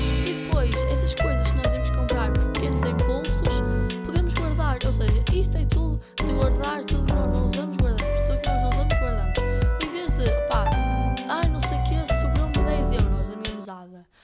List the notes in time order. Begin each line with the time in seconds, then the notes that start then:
Already playing: B1 D#3 A3 C4
0.27 closed hi-hat
0.52 C2, kick
0.72 C5, cross-stick, closed hi-hat
1.17 C2 E5, closed hi-hat
1.45 cross-stick
1.64 B1 D#5, kick, closed hi-hat
2.09 C2 D#3 A3 C4 B4, closed hi-hat
2.35 kick
2.55 D2 E3 F#3 C4 A4, cross-stick, closed hi-hat
2.82 E2
2.99 B4, kick, closed hi-hat
3.25 F#1, closed hi-hat
3.45 G1 F#3 A3 B3 B4, kick, closed hi-hat
3.90 closed hi-hat
4.16 A1, kick
4.35 cross-stick, closed hi-hat
4.81 A1, closed hi-hat
5.08 kick, cross-stick
5.27 G1, kick, closed hi-hat
5.72 A1, kick, closed hi-hat
6.18 F1 G3 G#3 D#4, cross-stick, closed hi-hat
6.42 G1, kick
6.64 closed hi-hat
6.88 D#1, closed hi-hat
7.08 E1 F#3 G3 D4, kick, closed hi-hat
7.53 closed hi-hat
7.79 F#1, kick
7.98 D5, cross-stick, closed hi-hat
8.44 F#1 F#5, closed hi-hat
8.72 cross-stick
8.90 E1 E5, kick, closed hi-hat
9.35 F#1 B4, closed hi-hat
9.62 kick
9.81 muted fingered electric bass stroke, cross-stick, closed hi-hat
10.08 G1
10.26 D5, kick, closed hi-hat
10.51 G#1, closed hi-hat
10.66 A5
10.72 A1 G3 B3 C4 G5, kick, closed hi-hat
11.17 closed hi-hat
11.43 B1, kick, closed hi-hat
11.63 F#5, cross-stick, closed hi-hat
12.08 B1 E5, closed hi-hat
12.36 kick, cross-stick
12.54 E1 G3 A3 D4 F#4, kick, closed hi-hat
12.99 F#1, kick, closed hi-hat
13.45 muted fingered electric bass stroke, closed hi-hat